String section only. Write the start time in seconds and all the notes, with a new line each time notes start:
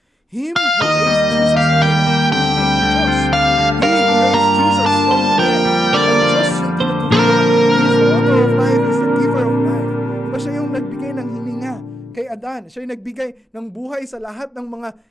0.82 D#2 D#3 A#3 G4
2.33 D2 D3 C4
3.83 G2 A#3 F4
5.38 F2 G3
7.11 A#2 G3 C4 D4